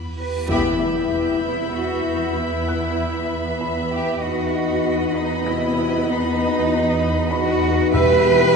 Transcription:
Already playing: E2 B5, reverse cymbal
0.17 G4 B4
0.48 E2 B3 E4 G4 B4 E5 B5 E6 G6, impact
0.80 E5
1.43 C3 E4
1.74 E4 F#4 B6
2.35 B3 E4
2.68 F#6
3.34 C7
3.61 B5
3.91 E4 G4
4.20 E2 B3 D#4 F#4 B4 D#5 B5
5.14 B3 D#4
5.45 C3 E4 A#6
6.07 B3 D#4
7.30 D#4 F#4 B4 B5
7.92 E2 B3 G4 B4 E5 G5 E6 B6 C7

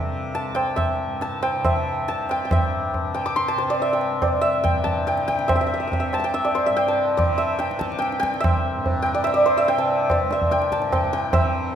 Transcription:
Already playing: C2 G2 C3 A4 C5 D5 E5 G5 A5
0.35 A5, tabla te
0.50 C2
0.55 G5, tabla na
0.76 E5, tabla na, tabla ge
1.04 G2
1.21 A5, tabla te
1.43 G5, tabla na
1.57 C3
1.65 E5, tabla na, tabla ge
2.08 C3 A5, tabla te
2.29 G5, tabla na
2.45 G5
2.51 G2 E5, tabla na, tabla ge
2.94 tabla tin, tabla ge
3.04 C3
3.14 G5, tabla na
3.26 D6
3.36 C6, tabla te
3.48 A5
3.56 C3 C5, tabla te
3.70 D5
3.80 E5, tabla tin
3.93 G5
4.01 tabla na
4.08 C2
4.22 D5, tabla na, tabla ge
4.41 E5
4.61 G2 G5, tabla na, tabla ge
4.84 A5, tabla ge
5.07 G5, tabla te
5.12 C3
5.18 tabla te
5.28 G5, tabla ke
5.39 tabla te
5.48 E5, tabla na, tabla ge
5.55 E5
5.61 C3 E5
5.67 E5
5.74 E5
5.80 E5
5.87 E5
5.92 E5, tabla tin, tabla ge
6.00 E5
6.13 A5, tabla na
6.17 C2 A5
6.24 G5
6.34 E5, tabla te
6.45 D5
6.55 C5, tabla te
6.66 G2 E5
6.76 G5, tabla tin
6.88 A5
7.17 C3 D5, tabla na, tabla ge
7.38 E5
7.59 G5, tabla te
7.71 C3, tabla te
7.79 A5, tabla ke
7.92 tabla te
7.99 G5, tabla te
8.12 tabla te
8.20 C2 G5, tabla ke
8.34 tabla te
8.40 E5, tabla na, tabla ge
8.76 G2
8.86 tabla tin, tabla ge
9.02 G5
9.06 tabla na
9.14 D5
9.24 C3 E5, tabla na
9.34 D5
9.46 C5, tabla na
9.57 E5
9.68 G5, tabla tin
9.77 C3 A5
10.10 D5, tabla na, tabla ge
10.27 C2, tabla te
10.32 E5
10.42 tabla ge
10.51 G5, tabla te
10.62 tabla te
10.72 A5, tabla ke
10.78 G2
10.82 tabla te
10.92 G5, tabla na, tabla ge
11.13 G5, tabla te
11.30 C3 E5, tabla na, tabla ge

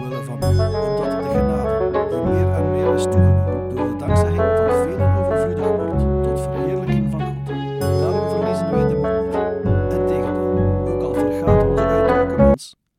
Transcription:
Already playing: G#1 C#3 G#3 C#4 G#4
0.11 C#3 C#5
0.41 F#1 F#2 F#3 F#4, triangle
0.59 A3 A4
0.72 G#3 A3 C#4 G#4 A4
1.03 A3 C#4 A4 C#5
1.20 C#4 C#5
1.34 C#2 B3 A4 B4
1.65 A3 C#4 A4 C#5
1.79 F#3 F#4
1.94 G#3 C#4 G#4 A4 C#5
2.12 E3 E4
2.25 F#1 F#2 F#3 F#4
2.56 G#3 D4 B4
2.86 D4 G#4 B4
3.16 F#1 F#2 G#4
3.46 D4 B4 D5
3.77 D4 G#4 B4
4.08 F1 F2 G#3 G#4
4.38 G#3 A3 C#4 A4 B4
4.68 B3 C#4 G#4 B4
4.98 F#1 F#2 C#4 C#5
5.29 F#3 A3 C#4 A4
5.61 G#3 C#4 F#4 G#4 A4
5.78 E3 E4
5.93 C#2 C#3 F#3 F#4
6.24 C#4 A4
6.55 C#4 F#4 A4
6.86 C#2 C#3 F4
7.18 C#4 F4 F#4 G#4
7.49 C#4 F4 G#4
7.79 F#1 F#2 F#3 C#4 F#4 A4, triangle
8.11 F#3 G#3 G#4
8.42 A3 C#4 F#4 A4
8.72 C#2 B3 F#4 B4
9.04 A3 A4 C#5
9.34 G#3 C#4 F#4 G#4 A4
9.64 F#1 F#2 F#3 D4 F#4 B4
9.96 G#3
10.26 D4 G#4 B4
10.56 F#1 F#2 G#4
10.86 D5
11.16 D4 G#4 B4
11.47 F1 F2 G#3 C#4 G#4
11.77 G#3 A3 A4
12.08 B3 C#4 G#4 B4
12.38 C#2 C#3 C#4 F4 C#5

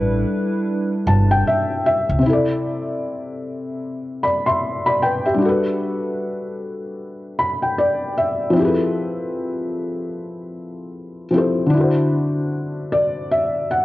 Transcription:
Already playing: A1 G3 D4 E4 A4 B4
1.07 G1 A5
1.31 G5
1.47 E5
1.86 E5
2.09 C#2
2.19 C3 C4
2.26 E4 A4
2.33 D5
4.23 D5 B5
4.46 E5 C6
4.86 D5 B5
5.02 B4 G5
5.25 G4 E5
5.34 G3 D4
5.42 F#4 A4
5.49 B4
7.39 B5
7.62 G5
7.78 D5
8.18 E5
8.50 F3 C4
8.56 E4 G4
8.62 G#4 B4
8.68 A4
11.31 F3 C4 E4
11.35 G4 A4 C5
11.66 D3 D4
11.74 E4 F#4
11.81 C5
12.92 D5
13.31 E5
13.71 F#5

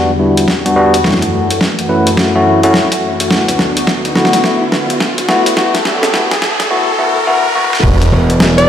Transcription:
Already playing: E2 D3 G3 B3 D4 F#4, riser
0.19 G3 B3 D4 E4
0.37 closed hi-hat
0.48 kick, snare
0.66 G3 B3 D4 F#4, closed hi-hat
0.76 G3 B3 D4 F#4
0.94 closed hi-hat
1.04 F#2 E3 A3 C#4 E4 F#4, kick, snare
1.08 snare
1.11 snare
1.14 snare
1.19 snare, closed hi-hat
1.51 closed hi-hat
1.61 kick, snare
1.79 closed hi-hat
1.89 A3 C#4 E4 B4
2.07 closed hi-hat
2.17 A3 C#4 E4 F#4, kick, snare
2.35 A3 C#4 E4 F#4
2.63 A3 C#4 E4 F#4, closed hi-hat
2.74 kick, snare
2.92 closed hi-hat
3.20 closed hi-hat
3.30 D2 D3 A3 B3 E4 F#4, kick, snare
3.48 closed hi-hat
3.59 snare
3.77 closed hi-hat
3.87 kick, snare
4.05 closed hi-hat
4.15 A3 B3 E4 F#4, snare
4.25 snare
4.33 snare, closed hi-hat
4.44 A3 B3 E4 F#4, kick, snare
4.72 snare
4.90 closed hi-hat
5.00 kick, snare
5.18 closed hi-hat
5.29 A3 B3 E4 F#4, snare
5.46 closed hi-hat
5.57 G2 F#3 A3 B3 E4 F#4 A4, kick, snare
5.75 snare, closed hi-hat
5.85 snare
6.03 snare, closed hi-hat
6.14 A3 B3 E4 F#4, kick, snare
6.31 snare, closed hi-hat
6.42 snare
6.60 snare, closed hi-hat
6.71 A3 B3 E4 F#4
6.99 A3 B3 E4 F#4
7.27 A3 B3 E4 F#4
7.55 A3 B3 E4 F#4, high tom
7.58 high tom
7.61 high tom
7.64 high tom
7.70 snare, high tom
7.83 E1 G3 B3 D4 F#4, kick, crash
8.02 closed hi-hat
8.12 E1
8.30 closed hi-hat
8.40 snare
8.58 D5, closed hi-hat

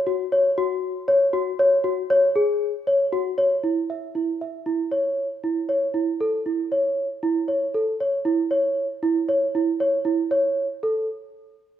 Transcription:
0.07 F#4
0.32 C#5
0.58 F#4
1.08 C#5
1.33 F#4
1.59 C#5
1.84 F#4
2.10 C#5
2.36 G#4
2.87 C#5
3.13 F#4
3.38 C#5
3.64 E4
3.90 E5
4.15 E4
4.41 E5
4.66 E4
4.92 C#5
5.44 E4
5.69 C#5
5.94 E4
6.21 A4
6.46 E4
6.72 C#5
7.23 E4
7.48 C#5
7.74 A4
8.00 C#5
8.25 E4
8.51 C#5
9.03 E4
9.29 C#5
9.55 E4
9.80 C#5
10.05 E4
10.31 C#5
10.83 A4

